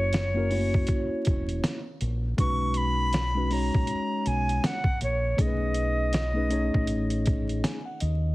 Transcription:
Already playing: fingered electric bass F#1, tine electric piano A#3 C#4 E4 F#4 C#5, flute C#5
0.13 snare, closed hi-hat
0.34 tine electric piano A#3 C#4 E4 F#4 A#4
0.49 tine electric piano A3 C#4 E4 F#4 C#5, open hi-hat
0.56 tine electric piano A#3
0.74 kick
0.87 kick, closed hi-hat
1.25 fingered electric bass E1, kick, closed hi-hat
1.49 closed hi-hat
1.64 snare, closed hi-hat
2.01 fingered electric bass A#1, closed hi-hat
2.37 fingered electric bass B1, tine electric piano G#3 C#4 D#4 F#4 B4, flute C#6, kick, closed hi-hat
2.74 flute B5, closed hi-hat
3.13 snare, closed hi-hat
3.34 tine electric piano G#3 C#4 D#4 F#4 B4
3.50 tine electric piano G#3 C#4 D#4 F#4 C#5, flute A#5, open hi-hat
3.74 fingered electric bass A#1, kick
3.87 closed hi-hat
4.26 fingered electric bass B1, flute G#5, closed hi-hat
4.49 closed hi-hat
4.64 flute F#5, snare, closed hi-hat
4.84 kick
5.01 fingered electric bass A#1, flute C#5, closed hi-hat
5.37 fingered electric bass B1, tine electric piano A3 C#4 D#4 G#4 A4, kick, closed hi-hat
5.41 flute D#5
5.47 tine electric piano B4
5.74 closed hi-hat
6.13 snare, closed hi-hat
6.33 tine electric piano A3 C#4 D#4 G#4 B4
6.49 tine electric piano A3 C#4 D#4 G#4 C#5, closed hi-hat
6.74 fingered electric bass A1, kick
6.87 closed hi-hat
7.10 closed hi-hat
7.26 kick, closed hi-hat
7.49 closed hi-hat
7.64 tine electric piano G#5, snare, closed hi-hat
7.85 tine electric piano F#5
8.00 fingered electric bass D#2, tine electric piano D#5, closed hi-hat

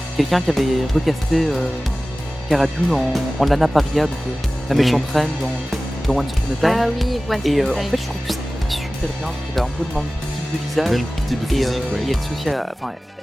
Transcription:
Already playing: picked electric bass B1
0.25 crash
0.57 picked electric bass B1, snare, crash
0.89 picked electric bass B1, kick, crash
1.22 picked electric bass A1, kick, crash
1.53 picked electric bass B1, crash
1.86 picked electric bass B1, kick, crash
2.18 picked electric bass B1, crash
2.51 picked electric bass B1, crash
2.83 picked electric bass B1, crash
3.15 picked electric bass B1, snare, crash
3.47 picked electric bass B1, kick, crash
3.79 picked electric bass B1, kick, crash
4.12 picked electric bass B1, crash
4.44 picked electric bass C2, kick, crash
4.76 picked electric bass C2, crash
5.08 picked electric bass C2, crash
5.40 crash
5.72 picked electric bass C2, snare, crash
6.05 picked electric bass C2, kick, crash
6.37 picked electric bass A1, kick, crash
6.69 picked electric bass C2, crash
7.01 picked electric bass C2, kick, crash
7.33 picked electric bass C2, crash
7.66 picked electric bass C2, crash
7.98 picked electric bass C2, crash
8.29 picked electric bass C2, snare, crash
8.62 picked electric bass C2, kick, crash
8.94 picked electric bass C2, crash
9.26 picked electric bass C2, crash
9.58 picked electric bass D2, kick, crash
9.90 picked electric bass D2, crash
10.22 picked electric bass D2, crash
10.54 crash
10.70 snare
10.86 picked electric bass D2, snare, crash
11.18 picked electric bass D2, kick, crash
11.50 picked electric bass C2, kick, crash
11.82 picked electric bass D2, crash
12.14 picked electric bass D2, kick, crash
12.46 picked electric bass D2, crash

